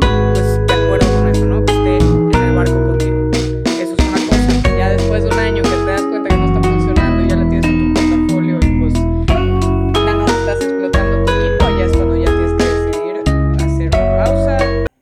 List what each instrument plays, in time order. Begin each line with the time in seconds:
0.02 fretless electric bass G#1, tine electric piano F#4, vibraphone G#4, hollow-body jazz guitar B4, kick, closed hi-hat
0.35 closed hi-hat
0.68 tine electric piano E4, vibraphone G#4, hollow-body jazz guitar B4, closed hi-hat
1.01 fretless electric bass G#1, tine electric piano F#4, snare, closed hi-hat
1.34 tine electric piano D#4, closed hi-hat
1.68 vibraphone D#4, hollow-body jazz guitar G#4, closed hi-hat
2.00 fretless electric bass A#1, tine electric piano E3, kick, snare, closed hi-hat
2.33 fretless electric bass B1, tine electric piano D#4, vibraphone F#4, hollow-body jazz guitar A#4, kick, closed hi-hat
2.66 tine electric piano E4, closed hi-hat
3.00 tine electric piano D#4, closed hi-hat
3.33 snare
3.66 tine electric piano E4, snare
3.99 tine electric piano D#4, kick, snare
4.15 snare
4.31 fretless electric bass G#1, tine electric piano B3, snare
4.49 snare
4.64 fretless electric bass F#1, tine electric piano F#4, vibraphone A#4, hollow-body jazz guitar C#5, kick, closed hi-hat
4.98 tine electric piano E4, snare, closed hi-hat
5.30 tine electric piano E4, vibraphone F#4, hollow-body jazz guitar A#4, snare, closed hi-hat
5.64 vibraphone E4, hollow-body jazz guitar G#4, snare, closed hi-hat
5.97 tine electric piano C#4, closed hi-hat
6.30 fretless electric bass F#1, tine electric piano E3, vibraphone C#4, hollow-body jazz guitar F#4, kick, closed hi-hat
6.63 vibraphone D#4, hollow-body jazz guitar F#4, closed hi-hat
6.96 fretless electric bass E1, vibraphone B3, hollow-body jazz guitar E4, tine electric piano D#5, kick, closed hi-hat
7.30 tine electric piano E3, closed hi-hat
7.63 vibraphone B3, hollow-body jazz guitar D#4, closed hi-hat
7.96 vibraphone B3, tine electric piano D#4, hollow-body jazz guitar D#4, snare, closed hi-hat
8.29 tine electric piano E3, closed hi-hat
8.62 fretless electric bass E1, tine electric piano D#4, kick, closed hi-hat
8.95 tine electric piano E4, closed hi-hat
9.28 fretless electric bass F#1, vibraphone C#4, tine electric piano F#4, hollow-body jazz guitar F#4, kick, closed hi-hat
9.62 tine electric piano E4, closed hi-hat
9.94 tine electric piano E4, vibraphone E4, hollow-body jazz guitar G#4, closed hi-hat
10.27 vibraphone F#4, hollow-body jazz guitar A#4, snare, closed hi-hat
10.61 tine electric piano C#4, closed hi-hat
10.93 fretless electric bass F#1, tine electric piano E4, vibraphone A#4, hollow-body jazz guitar C#5, kick, closed hi-hat
11.27 vibraphone G#4, hollow-body jazz guitar B4, closed hi-hat
11.60 fretless electric bass E1, vibraphone E4, hollow-body jazz guitar A#4, tine electric piano D#5, kick, closed hi-hat
11.93 tine electric piano E4, kick, closed hi-hat
12.26 vibraphone E4, hollow-body jazz guitar G#4, kick, closed hi-hat
12.60 vibraphone E4, hollow-body jazz guitar G#4, tine electric piano D#5, snare, closed hi-hat
12.93 tine electric piano E4, closed hi-hat
13.26 fretless electric bass C#2, tine electric piano D#5, closed hi-hat
13.59 tine electric piano E4, closed hi-hat
13.92 fretless electric bass F#1, tine electric piano F#4, vibraphone C#5, hollow-body jazz guitar E5, kick, closed hi-hat
14.26 tine electric piano E4, closed hi-hat
14.59 tine electric piano E4, vibraphone A#4, hollow-body jazz guitar C#5, closed hi-hat